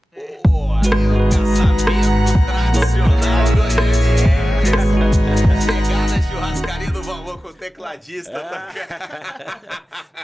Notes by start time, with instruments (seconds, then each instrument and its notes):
0.45 detuned saw bass G#1, analog synth pad G#3, kick
0.66 analog synth pad D#4
0.82 tine electric piano G#3 F#4, shaker
0.86 tine electric piano B4, analog synth pad A#5
0.92 cross-stick
1.12 tine electric piano G#3
1.16 tine electric piano F#4 B4
1.27 analog synth pad B4
1.32 analog synth pad F#5, kick, shaker
1.55 shaker
1.64 kick
1.79 shaker
1.87 cross-stick
2.03 shaker
2.27 shaker
2.35 detuned saw bass A#1, analog synth pad A#2, kick
2.55 analog synth pad A#3 G#4
2.73 tine electric piano A#3 E4 G#4 C#5, shaker
2.82 cross-stick
2.87 analog synth pad E5
3.02 tine electric piano A#3 E4
3.06 tine electric piano G#4 C#5, analog synth pad C#5, kick
3.22 shaker
3.46 shaker
3.54 kick
3.70 shaker
3.78 cross-stick
3.94 shaker
4.18 shaker
4.25 detuned saw bass G#1, analog synth pad G#3, kick
4.47 analog synth pad D#4
4.63 tine electric piano G#3 F#4, shaker
4.67 tine electric piano B4
4.73 cross-stick
4.83 analog synth pad A#5
4.93 tine electric piano G#3, analog synth pad F#5
4.97 tine electric piano F#4
5.01 tine electric piano B4, analog synth pad B4
5.13 kick, shaker
5.37 shaker
5.45 kick
5.61 shaker
5.69 cross-stick
5.84 shaker
6.08 shaker
6.16 detuned saw bass D#1, analog synth pad D#3, kick
6.53 tine electric piano D#3 C#4 F#4, shaker
6.64 cross-stick
6.83 tine electric piano D#3 C#4, kick
6.91 tine electric piano F#4
7.01 analog synth pad C#5, shaker
7.28 shaker
7.35 kick
7.51 shaker
7.59 cross-stick
7.75 shaker
7.98 shaker